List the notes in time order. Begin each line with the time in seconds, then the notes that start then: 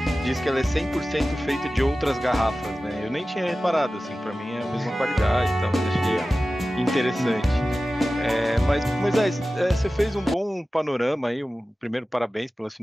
Already playing: E2 B2 E3 B3 G#4 C6
0.06 E3 B3 D4 G#4 D5, kick, snare, shaker
0.21 snare
0.34 B3 D4 F#4 G#4 E5, snare, shaker
0.63 D2 D3 F#3 A3 D4 F#4 D5, kick, snare, shaker
0.78 snare
0.91 F#3 A3 D4 F#4 F#5, snare, shaker
1.19 D2 D3 F#3 A3 D4 F#4 D5, kick, snare, shaker
1.48 A3 D4 F#4 A5, snare, shaker
1.76 D2 A2 F#3 A3 D4 F#4 D5, kick, snare, shaker
2.05 A3 D4 F#4 C6, snare, shaker
2.20 snare, shaker
2.33 D3 F#3 A3 D4 F#4 D5, kick, snare, shaker
2.48 snare
2.62 F#3 A3 D4 F#4 F#5, snare, shaker
2.90 D3 F#3 A3 D4 F#4 D5
2.94 A3
3.18 F#3 A3 D4 F#4 F#5
3.47 D3 F#3 A3 D4 F#4 D5
3.74 A3 D4 F#4 A5
4.03 A2 F#3 A3 D4 F#4 D5
4.33 A3 D4 F#4 C6
4.61 D3 F#3 A3 D4 F#4 D5
4.89 F#3 A3 D4 F#4 G#4 B4 F#5
5.17 F#1 F#2 C#3 F#3 A3 C#4 F#4 A4 C#5 F#5 A5, kick, snare, shaker
5.45 F#3 A3 C#4 F#4 F#5, snare, shaker
5.61 shaker
5.73 F#3 A3 C#4 F#4 A4 C#5 E5, snare, shaker
6.02 F#3 A3 C#4 F#4 A5, snare, shaker
6.17 snare
6.30 C#2 F#2 C#3 F#3 A3 C#4 F#4 A4 C#5, kick, snare, shaker
6.59 F#3 A3 C#4 F#4 C6, snare, shaker
6.86 F#3 A3 C#4 F#4 A4 C#5, snare, shaker
6.90 F#4
7.14 A3 C#4 E4 F#4 F#5, snare, shaker
7.19 F#3
7.31 shaker
7.42 B1 B2 F#3 B3 D4 F#4 B4 D5 D6, kick, snare, shaker
7.46 B3 D4 F#4 D5
7.71 B3 D4 F#4 F#5, snare, shaker
7.87 shaker
8.00 F#3 B3 D4 F#4 B4 D5, snare, shaker
8.29 B3 D4 F#4 B5, snare, shaker
8.44 snare
8.56 F#2 B2 F#3 B3 D4 F#4 B4 D5, kick, snare, shaker
8.84 B2 B3 D4 F#4 C6, snare, shaker
9.00 shaker
9.13 F#3 B3 D4 F#4 D5, snare, shaker
9.41 B3 D4 F#4 F#5, snare, shaker
9.57 shaker
9.70 C#2 C#3 E3 A3 C#4 E4 A4 C#5 E5 C#6, kick, snare, shaker
9.98 A3 C#4 A4 E5, snare, shaker
10.14 shaker
10.26 E3 A3 C#4 E4 A4 C#5 E5, snare, shaker